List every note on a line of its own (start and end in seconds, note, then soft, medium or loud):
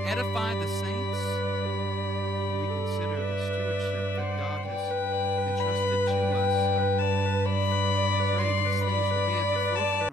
0.00 4.42 G2 soft
0.00 4.42 D5 soft
0.00 0.12 C6 medium
0.11 1.15 G4 soft
0.11 3.18 B5 soft
1.13 1.67 B4 soft
1.65 2.71 G4 soft
2.70 3.21 A4 soft
3.19 4.20 B4 soft
3.19 4.19 E5 soft
4.18 4.66 C5 soft
4.18 4.66 F#5 soft
4.67 10.09 G2 soft
4.67 7.47 B4 medium
4.67 4.92 D5 soft
4.67 5.62 G5 medium
4.91 5.14 B4 soft
5.12 5.39 D5 soft
5.38 5.60 B4 soft
5.60 5.87 D5 soft
5.60 6.08 B5 medium
5.85 6.10 B4 soft
6.07 6.34 D5 soft
6.07 7.00 G5 medium
6.32 6.54 B4 soft
6.56 6.80 D5 soft
6.78 7.02 B4 soft
6.98 7.27 D5 soft
6.98 7.47 A5 medium
7.26 7.48 B4 soft
7.46 8.85 D5 medium
7.46 7.73 D5 soft
7.46 8.40 B5 medium
7.72 7.98 B4 soft
7.96 8.21 D5 soft
8.20 8.41 B4 soft
8.39 8.66 D5 soft
8.39 8.84 C6 medium
8.65 8.89 B4 soft
8.85 10.09 D5 medium
8.85 9.12 D5 soft
8.85 9.77 B5 medium
9.11 9.31 B4 soft
9.31 9.57 D5 soft
9.56 9.80 B4 soft
9.75 10.02 D5 soft
9.75 10.09 A5 medium
10.01 10.09 B4 soft